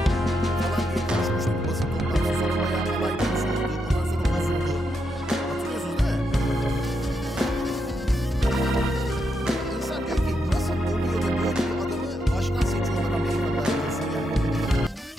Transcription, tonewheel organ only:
0.06 2.11 G#3 medium
0.06 2.11 C4 medium
0.06 2.11 F4 medium
2.13 3.15 F3 soft
2.13 3.15 G#3 soft
2.13 3.15 D#4 medium
2.13 2.87 C5 loud
2.86 3.18 G#4 medium
3.19 3.66 F#3 soft
3.19 3.66 A#3 soft
3.19 3.67 C4 medium
3.19 3.93 F#4 medium
3.89 4.90 F4 medium
4.23 4.70 D#3 soft
4.23 4.71 F3 soft
4.23 4.71 C5 medium
4.87 4.94 C4 medium
4.95 5.23 C#4 medium
5.23 5.29 E4 medium
5.31 5.66 F4 medium
5.65 5.91 D#4 medium
5.92 5.99 D#4 soft
6.00 7.70 C#4 medium
6.33 6.80 C#3 medium
6.33 6.80 G#3 medium
6.33 6.80 C5 medium
8.41 8.88 G3 medium
8.41 8.89 A#3 medium
8.41 8.90 E4 medium
8.41 9.08 A#4 loud
9.10 9.47 G4 medium
9.46 9.81 E4 medium
9.81 10.13 G3 soft
9.81 10.14 A#3 soft
9.81 10.13 E4 soft
10.14 10.50 D#4 medium
10.49 11.51 F3 medium
10.49 11.52 G#3 soft
10.49 11.52 D#4 medium
11.18 11.52 C4 medium
11.51 11.90 F4 medium
11.89 12.05 D#4 medium
12.20 13.94 F4 medium
12.58 13.60 F3 medium
12.58 13.60 A#3 soft
12.58 13.60 C#4 medium
13.64 14.65 D#3 medium
13.64 14.66 A3 medium
13.64 14.67 C#4 medium
14.67 14.87 C#3 medium
14.67 14.87 G#3 medium
14.67 14.87 C5 medium
14.67 14.87 F5 loud

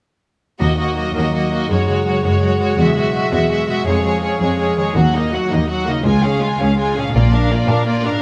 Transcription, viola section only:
0.60 0.77 A#3 soft
0.78 0.95 A#3 soft
0.96 1.13 A#3 soft
1.14 1.33 A#3 soft
1.34 1.51 A#3 soft
1.52 1.69 A#3 soft
1.70 1.88 G#3 soft
1.89 2.05 G#3 soft
2.06 2.24 G#3 soft
2.25 2.41 G#3 soft
2.42 2.59 G#3 soft
2.60 2.78 G#3 soft
2.79 2.95 G#3 soft
2.96 3.13 G#3 soft
3.14 3.31 G#3 soft
3.32 3.49 G#3 soft
3.50 3.67 G#3 soft
3.68 3.85 G#3 soft
3.87 4.03 G#3 soft
4.04 4.22 G#3 soft
4.23 4.40 G#3 soft
4.42 4.58 G#3 soft
4.59 4.77 G#3 soft
4.78 4.96 G#3 soft
4.97 5.14 F#3 soft
5.15 5.33 A#3 soft
5.33 5.51 F#3 soft
5.51 5.69 A#3 soft
5.70 5.86 F#3 soft
5.86 6.05 A#3 soft
6.04 6.22 G#3 soft
6.24 6.42 C#4 soft
6.42 6.60 G#3 soft
6.60 6.78 C#4 soft
6.77 6.94 G#3 soft
6.97 7.14 C#4 soft
7.13 7.31 A#3 soft
7.32 7.50 D4 soft
7.51 7.69 A#3 soft
7.69 7.87 D4 soft
7.86 8.03 A#3 soft
8.04 8.21 D4 soft

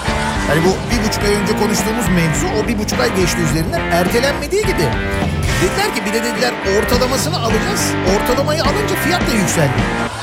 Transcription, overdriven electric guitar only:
0.05 0.33 D3 medium
0.05 0.34 A3 medium
0.05 0.34 D4 loud
0.34 0.62 G3 medium
0.34 0.63 D4 loud
0.34 0.63 G4 loud
0.62 0.86 G2 medium
0.62 0.86 D3 medium
0.90 1.19 G2 medium
0.90 1.18 D3 medium
0.90 1.19 G3 loud
1.18 1.76 A#2 medium
1.18 1.76 F3 medium
1.18 1.77 A#3 loud
1.76 2.04 D3 medium
1.76 2.05 A3 loud
1.76 2.06 D4 loud
2.05 2.33 C3 medium
2.05 2.34 G3 medium
2.05 2.34 C4 loud
2.34 2.62 G2 medium
2.34 2.63 D3 loud
2.34 2.63 G3 loud
2.64 2.86 G2 medium
2.64 2.86 D3 medium
2.92 3.20 F2 loud
2.92 3.20 C3 medium
2.92 3.20 F3 loud
3.21 3.49 A#2 medium
3.21 3.49 F3 medium
3.21 3.49 A#3 medium
3.49 3.72 G2 medium
3.49 3.72 D3 medium
3.76 4.05 F3 medium
3.76 4.06 C4 medium
3.76 4.06 F4 loud
4.06 4.34 A#2 loud
4.06 4.35 F3 loud
4.06 4.35 A#3 loud
4.35 muted overdriven electric guitar stroke medium
4.63 4.91 D3 medium
4.63 4.91 A3 loud
4.63 4.92 D4 loud
4.93 5.20 G3 medium
4.93 5.21 D4 loud
4.93 5.21 G4 loud
5.20 5.43 G2 medium
5.20 5.43 D3 medium
5.48 5.76 C3 medium
5.48 5.76 G3 medium
5.48 5.78 C4 medium
5.76 6.05 G2 medium
5.76 6.03 D3 loud
5.76 6.05 G3 loud
6.05 6.33 D3 medium
6.05 6.34 A3 medium
6.05 6.34 D4 loud
6.34 6.62 G2 loud
6.34 6.61 D3 loud
6.34 6.61 G3 loud
6.61 6.90 C3 medium
6.61 6.91 G3 medium
6.61 6.91 C4 medium
6.91 7.19 G2 loud
6.91 7.19 D3 loud
6.91 7.20 G3 loud
7.20 7.43 G2 medium
7.20 7.43 D3 medium
7.50 7.77 A#2 medium
7.50 7.78 F3 loud
7.50 7.78 A#3 medium
7.78 8.06 G2 medium
7.78 8.06 D3 loud
7.78 8.07 G3 loud
8.08 8.35 D3 medium
8.08 8.35 A3 loud
8.08 8.35 D4 loud
8.37 8.59 G2 medium
8.37 8.59 D3 medium
8.64 8.91 G2 loud
8.64 8.92 D3 loud
8.64 8.92 G3 loud
8.93 9.20 C3 medium
8.93 9.21 G3 loud
8.93 9.21 C4 loud
9.20 9.48 A#2 loud
9.20 9.48 F3 loud
9.20 9.49 A#3 loud
9.48 9.75 G2 medium
9.48 9.75 D3 loud
9.48 9.76 G3 loud
9.76 10.04 A#2 medium
9.76 10.04 F3 medium
9.76 10.05 A#3 loud

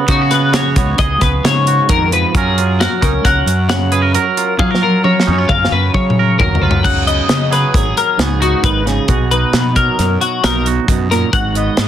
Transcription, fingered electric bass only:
0.09 0.78 C#3 medium
0.77 0.94 C#2 medium
0.99 1.16 C#2 medium
1.22 1.39 C#2 medium
1.44 1.79 C#3 medium
1.90 2.24 F2 medium
2.35 2.86 F#2 loud
3.03 3.20 C#2 medium
3.25 3.42 C#2 medium
3.46 4.16 F#2 medium
4.60 5.29 F#3 loud
5.28 5.45 F#2 medium
5.49 5.67 F#2 medium
5.72 5.89 F#2 medium
5.94 6.29 F#3 medium
6.40 6.60 D#2 medium
6.62 6.82 C#2 medium
6.85 7.19 C#2 medium
7.29 7.64 C#3 medium
7.74 7.92 G#1 medium
8.19 8.53 C#2 medium
8.63 8.98 G#1 medium
9.09 9.43 B1 medium
9.54 9.88 B2 medium
9.99 10.16 F#2 medium
10.44 10.78 B1 medium
10.89 11.23 F#2 medium
11.34 11.68 G#1 medium
11.78 11.87 G#2 medium

